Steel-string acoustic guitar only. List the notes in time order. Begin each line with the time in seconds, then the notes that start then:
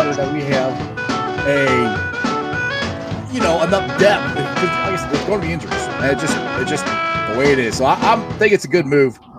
Already playing: A2 D3 A3 D4
0.11 D4 F#4
0.24 D3
0.52 D3 A3 D4 F#4
0.81 A2
1.08 D3 A3 D4 F#4
1.26 D4 F#4
1.38 D3
1.67 D3 A3 D4 F#4
1.84 D4 F#4
1.95 A2
2.24 D3 A3 D4 F#4
2.53 A2
2.82 E3 A3 C#4 E4
3.11 G#2
3.40 F#2
3.70 E2
3.97 E3 G#3 B3 E4
4.14 B3 E4
4.27 B2
4.55 E3 G#3 B3 E4
4.73 B3 E4
4.86 E2
5.13 E3 G#3 B3 E4
5.30 B3 E4
5.42 B2
5.71 E3 G#3 B3 E4
5.89 B3 E4
6.00 E2
6.28 E3 G#3 B3 E4
6.45 B3 E4
6.58 F#2
6.86 G#2
7.15 A2
7.42 E3 A3 C#4 E4
7.60 C#4 E4
7.72 E2
8.00 E3 G#3 B3 E4
8.30 A2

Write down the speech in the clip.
sure that we have a you know enough depth because like I said, there's going to be injuries. And it just it's just the way it is. So I, I'm think it's a good move.